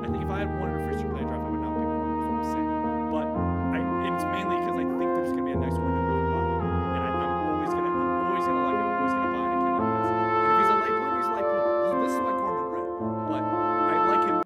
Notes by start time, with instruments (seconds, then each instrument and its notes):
0.07 grand piano D#2, trumpet G4
0.36 grand piano D#4
0.63 grand piano A#3
0.92 grand piano G#3
1.11 trumpet F4
1.19 grand piano A#3, trumpet D#4
1.48 grand piano D#4
1.76 grand piano A#3
2.02 grand piano D#4
2.29 grand piano A#3
2.57 grand piano D#4
2.84 grand piano A#3
3.10 grand piano D#4
3.35 grand piano F2, trumpet F4
3.64 grand piano C4
3.91 grand piano F4
4.18 grand piano D#4
4.46 grand piano F4
4.73 grand piano C4
4.97 grand piano F4, trumpet C5
5.27 grand piano C4
5.53 grand piano E2, trumpet A#4
5.82 grand piano C4
6.08 grand piano G4
6.34 grand piano F4
6.61 grand piano F2, trumpet G#4
6.87 grand piano C4
7.14 grand piano F4
7.40 grand piano D#4
7.67 trumpet F4, grand piano F4
7.94 grand piano C4
8.20 grand piano F4
8.46 grand piano C4
8.72 grand piano G#3
8.99 grand piano C4
9.24 grand piano F4
9.51 grand piano C4
9.78 grand piano A2, trumpet A4
10.04 grand piano F4
10.31 grand piano A4
10.58 grand piano G4
10.85 grand piano A4
11.12 grand piano F4
11.37 grand piano A4, trumpet D5
11.65 grand piano F4
11.92 grand piano C4, trumpet C5
12.19 grand piano F4
12.47 grand piano A4
12.73 grand piano F4
12.99 grand piano A2, trumpet A4
13.26 grand piano D#4
13.53 grand piano F4
13.78 grand piano D#4
14.05 grand piano F4
14.29 grand piano D#4